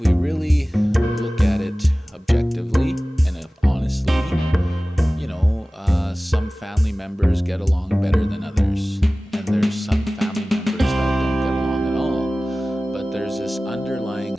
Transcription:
<<
  \new Staff \with { instrumentName = "Clean electric guitar" } { \time 4/4 \key f \dorian \tempo 4 = 67 r1 | r8 <c' ees' g' c''>8 r2. | r1 | <c' e' g' c''>1 | }
  \new Staff \with { instrumentName = "Tonewheel organ" } { \time 4/4 \key f \dorian r1 | r1 | r1 | <g c' e'>1 | }
  \new Staff \with { instrumentName = "Cello" } { \clef bass \time 4/4 \key f \dorian f,8. aes,16 bes,8 aes,8 r8 bes,8 c8 r8 | c,8. ees,16 f,8 ees,8 r8 f,8 r4 | f,8. g,16 aes,8 g,8 r8 aes,8 r4 | c,1 | }
  \new DrumStaff \with { instrumentName = "Drums" } \drummode { \time 4/4 <hh bd>8 <hho bd>8 <hh bd ss>16 hh16 <hho bd ss>8 <hh bd>16 hh16 <hh bd>16 hh16 <hh bd ss>16 hh16 <hho bd>16 hh16 | bd8 <hho bd>8 <bd ss>8 <hho bd ss>8 bd8 <hho bd>8 <bd ss>8 <hho bd>8 | bd8 <hh bd>8 <bd ss>8 <hh bd>8 \tuplet 3/2 { <bd sn>16 r16 sn16 hh16 sn16 r16 <bd sn>16 sn16 sn16 <hh sn>16 sn16 sn16 } | <cymc bd>4 r4 r4 r4 | }
>>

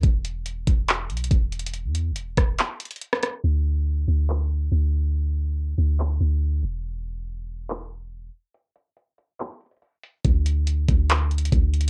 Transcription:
<<
  \new Staff \with { instrumentName = "808-style bass" } { \clef bass \time 4/4 \key e \dorian \tempo 4 = 141 e,,4. e,,4 b,,8 e,,4~ | e,,16 e,8~ e,32 e,,8~ e,,32 e,,8 r2 | d,4. d,4. d,4~ | d,4. d,4 d,4 e,,8~ |
e,,2.~ e,,8 r8 | r1 | d,4. d,4. d,4 | }
  \new DrumStaff \with { instrumentName = "Drums" } \drummode { \time 4/4 <hh bd>8 hh8 hh8 <hh bd>8 \tuplet 3/2 { <hc hh>16 r16 r16 hh16 hh16 hh16 <hh bd>16 r16 r16 hh16 hh16 hh16 } | hh8 hh8 hh8 <hh bd ss>8 <hc hh>8 hh32 hh32 hh32 hh32 hh16 ss16 <hh ss>8 | r4 r4 hc4 r4 | r4 r4 hc4 r4 |
r4 r4 hc4 r4 | hh8 hh8 hh8 hh8 <hc hh>8 hh32 hh32 hh32 hh32 hh8 hh8 | <hh bd>8 hh8 hh8 <hh bd>8 \tuplet 3/2 { <hc hh>16 r16 r16 hh16 hh16 hh16 <hh bd>16 r16 r16 hh16 hh16 r16 } | }
>>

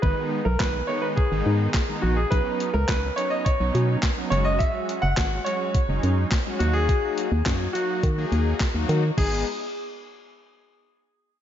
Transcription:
<<
  \new Staff \with { instrumentName = "Grand piano" } { \time 4/4 \key gis \minor \tempo 4 = 105 b'8. ais'16 b'8 cis''16 b'16 gis'4. fis'16 gis'16 | b'8. ais'16 b'8 cis''16 dis''16 cis''4. cis''16 dis''16 | e''8. fis''8. cis''4. r8 fis'16 gis'16~ | gis'4. fis'4. r4 |
gis'8 r2. r8 | }
  \new Staff \with { instrumentName = "Analog polysynth" } { \time 4/4 \key gis \minor <dis gis b dis'>8. r16 <dis gis b dis'>16 r16 <dis gis b dis'>8 r16 <dis gis b dis'>8. r16 <dis gis b dis'>8 r16 | <fis b cis' dis'>8. r16 <fis b cis' dis'>16 r16 <fis b cis' dis'>8 r16 <fis b cis' dis'>8. r16 <fis b cis' dis'>16 <fis gis cis' fis'>8~ | <fis gis cis' fis'>8. r16 <fis gis cis' fis'>16 r16 <fis gis cis' fis'>8 r16 <fis gis cis' dis'>8. r16 <fis gis cis' fis'>16 <fis ais dis' fis'>8~ | <fis ais dis' fis'>8. r16 <fis ais dis' fis'>16 r16 <fis ais dis' fis'>8 r16 <fis ais dis' gis'>8. r16 <fis ais dis' fis'>8 r16 |
<gis b dis' gis'>8 r2. r8 | }
  \new Staff \with { instrumentName = "FM bass" } { \clef bass \time 4/4 \key gis \minor gis,,16 r8 b,,16 b,,8 r8. gis,,16 gis,8 r8 ais,,8 | b,,16 r8 cis,16 cis,8 r8. b,,16 b,8 r8 fis,,8~ | fis,,16 r8 fis,,16 gis,,8 r8. fis,,16 fis,8 r8 dis,8~ | dis,16 r8 dis,16 fis,8 r8 dis8 dis,8 dis,16 dis,16 dis8 |
gis,,8 r2. r8 | }
  \new DrumStaff \with { instrumentName = "Drums" } \drummode { \time 4/4 bd4 <hc bd sn>4 bd4 <hc bd sn>4 | <hh bd>8 hh8 <hc hh bd sn>8 hh8 <hh bd>8 hh8 <hc hh bd sn>8 hh8 | <hh bd>8 hh8 <hc hh bd sn>8 hh8 <hh bd>8 hh8 <hc hh bd sn>8 hh8 | <hh bd>8 hh8 <hc hh bd sn>8 hh8 <hh bd>8 hh8 <hc hh bd sn>8 hh8 |
<cymc bd>4 r4 r4 r4 | }
>>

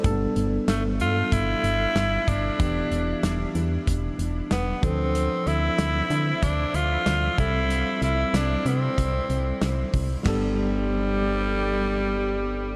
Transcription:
<<
  \new Staff \with { instrumentName = "Tenor saxophone" } { \time 4/4 \key g \mixolydian \tempo 4 = 94 r4 a8 f'8 e'4. d'8~ | d'4. r4. b8 c'8~ | c'8 e'4. d'8 f'4 e'8~ | e'8 e'8 d'8 c'2 r8 |
g1 | }
  \new Staff \with { instrumentName = "Tine electric piano" } { \time 4/4 \key g \mixolydian <g a b d' a'>1 | <e b d' g'>2.~ <e b d' g'>8 <f c' d' a'>8~ | <f c' d' a'>2.~ <f c' d' a'>8 <g c' e' a'>8~ | <g c' e' a'>2.~ <g c' e' a'>8 r8 |
<g b d' a'>1 | }
  \new Staff \with { instrumentName = "FM bass" } { \clef bass \time 4/4 \key g \mixolydian g,,8 g,,8 g,,8 g,8 g,,8 g,,8 g,,8 g,,8 | e,,8 e,,8 e,,8 e,8 e,,8 e,,8 e,,8 d,8~ | d,8 d,8 d,8 d8 d,8 d,8 d,8 c,8~ | c,8 c,8 c,8 c8 c,8 c,8 c,8 c,8 |
g,,1 | }
  \new DrumStaff \with { instrumentName = "Drums" } \drummode { \time 4/4 <hh bd>8 hh8 <hh sn>8 hh8 <hh bd>8 hh8 <hh sn>8 <hh bd>8 | <hh bd>8 hh8 <hh sn>8 hh8 <hh bd>8 hh8 <hh sn>8 <hh bd>8 | hh8 hh8 <hh sn>8 hh8 <hh bd>8 hh8 <hh sn>8 <hh bd>8 | hh8 hh8 <hh sn>8 hh8 <hh bd>8 hh8 <hh sn>8 <hho bd>8 |
<cymc bd sn>4 r4 r4 r4 | }
>>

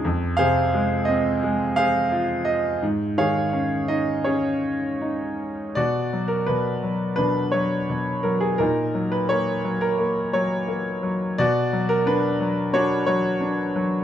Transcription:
<<
  \new Staff \with { instrumentName = "Grand piano" } { \time 4/4 \key aes \mixolydian \tempo 4 = 86 << { r8 f''4 ees''8 r8 f''4 ees''8 | r8 f''4 ees''8 des''4. r8 | \key b \lydian d''8. ais'16 b'4 b'8 cis''4 ais'16 gis'16 | ais'8. b'16 cis''8. ais'8. cis''4 r8 |
d''8. ais'16 b'4 cis''8 cis''4 r8 | } \\ { r8 <aes' c''>2 <aes' c''>4. | r8 <aes' des''>4. aes'2 | fis'2 d'2 | dis'2 r2 |
fis'2 fis'2 | } >> }
  \new Staff \with { instrumentName = "Grand piano" } { \clef bass \time 4/4 \key aes \mixolydian f,8 c8 aes8 c'8 aes4 f'4 | aes,8 ees8 des'8 ees'8 des'4 ees'4 | \key b \lydian b,8 fis8 b,8 fis8 b,8 fis8 b,8 fis8 | ais,8 fis8 ais8 fis8 ais8 fis8 ais8 fis8 |
b,8 fis8 d'8 fis8 d'8 fis8 d'8 fis8 | }
>>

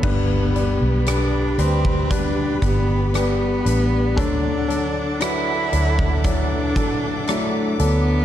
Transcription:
<<
  \new Staff \with { instrumentName = "String section" } { \time 4/4 \key g \major \tempo 4 = 58 <g' b' d'' b''>1 | <a' fis'' d'''>1 | }
  \new Staff \with { instrumentName = "Grand piano" } { \time 4/4 \key g \major <g d' b'>8 <g d' d''>8 <g d' b'>8 <g d' b'>8 <g d' b'>8 <g d' g'>8 <g d' b'>8 <g d' b'>8 | <fis d' a'>8 <fis d' a'>8 <fis d' b'>8 <fis d' a'>8 <fis d' e'>8 <fis d' a'>8 <fis d' e'>8 <fis d' a'>8 | }
  \new Staff \with { instrumentName = "Grand piano" } { \clef bass \time 4/4 \key g \major g,4. r2 r8 | d4. r2 r8 | }
  \new Staff \with { instrumentName = "Steel-string acoustic guitar" } { \time 4/4 \key g \major g,8 b8 d'8 g'8 b8 d'8 <b d' g'>4 | d8 d'8 fis'8 a'8 d'8 fis'8 <d' fis' a'>4 | }
  \new Staff \with { instrumentName = "Cello" } { \time 4/4 \key g \major b4 d'8 c'8 d'8 b8 b4 | d'4 e'4 d'4 a8 b8 | }
  \new Staff \with { instrumentName = "Fingered electric bass" } { \clef bass \time 4/4 \key g \major g,,8. b,,8. d,4 g,,4 a,,8 | d,4. d,4 a,,4 d,8 | }
  \new DrumStaff \with { instrumentName = "Drums" } \drummode { \time 4/4 <cymc bd>8 hh8 <hh ss>8 hh16 bd16 <hh bd>8 <hh bd>8 <hh ss>8 hh8 | <hh bd>8 hh8 <hh ss>8 hh16 bd16 <hh bd>8 <hh bd>8 <hh ss>8 hh8 | }
>>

